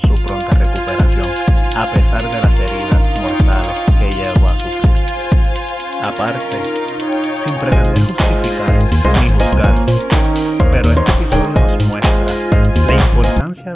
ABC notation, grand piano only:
X:1
M:4/4
L:1/16
Q:"Swing 16ths" 1/4=125
K:Ab
V:1 name="Grand piano"
z16 | z16 | z16 | z16 |
[A,Fcea] z3 [A,Fcea]4 [A,Fcef] z2 [A,Fcec'] z2 [B,Fcea] z | [B,FBda] z3 [E,EBdg]4 [E,EBdf] z2 [E,EBdc'] z2 [A,EBdg] z | [A,Fcea] z3 [A,Fcea]4 [A,Fcef] z2 [A,Fcec'] z2 [B,Fcea] z |]